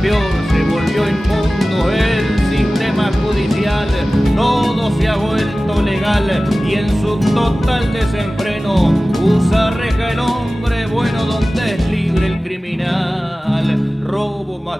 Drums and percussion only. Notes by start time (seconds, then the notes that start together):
0.13 kick, ride
0.31 kick, ride
0.50 kick, ride
0.70 snare, ride
0.87 snare, ride
1.06 ride
1.24 kick, ride
1.43 kick, snare, ride
1.61 snare, ride
1.81 kick, ride
2.00 kick, ride
2.20 snare, ride
2.38 kick, ride
2.57 kick, ride
2.76 snare, ride
2.95 snare, ride
3.13 kick, ride
3.32 kick, snare, ride
3.51 snare, ride
3.70 kick, snare, ride
3.89 kick, snare
4.01 mid tom
4.13 floor tom
4.25 kick, closed hi-hat
4.43 closed hi-hat
4.63 snare, closed hi-hat
4.82 closed hi-hat
5.01 kick, closed hi-hat
5.19 closed hi-hat
5.38 snare, closed hi-hat
5.58 closed hi-hat
5.76 kick, snare, closed hi-hat
5.96 closed hi-hat
6.14 kick, closed hi-hat
6.33 closed hi-hat
6.51 snare, closed hi-hat
6.70 snare, closed hi-hat
6.88 kick, snare, closed hi-hat
7.07 closed hi-hat
7.27 snare, closed hi-hat
7.45 kick, closed hi-hat
7.63 kick, closed hi-hat
7.82 kick, closed hi-hat
8.01 kick, closed hi-hat
8.20 snare, closed hi-hat
8.39 snare, closed hi-hat
8.59 closed hi-hat
8.77 kick, snare, closed hi-hat
8.95 closed hi-hat
9.14 snare, closed hi-hat
9.34 closed hi-hat
9.52 kick, snare, closed hi-hat
9.72 closed hi-hat
9.90 kick, closed hi-hat
10.09 snare, closed hi-hat
10.28 snare, closed hi-hat
10.48 closed hi-hat
10.66 kick, closed hi-hat
10.86 closed hi-hat
11.04 snare
11.18 snare
11.30 snare
11.42 kick, snare
11.55 snare
11.67 snare
11.79 kick, snare
12.17 kick, crash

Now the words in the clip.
peor se volvió inmundo el sistema judicial, todo se ha vuelto legal y en su total desenfreno usa reja el hombre bueno donde es libre el criminal. Robo más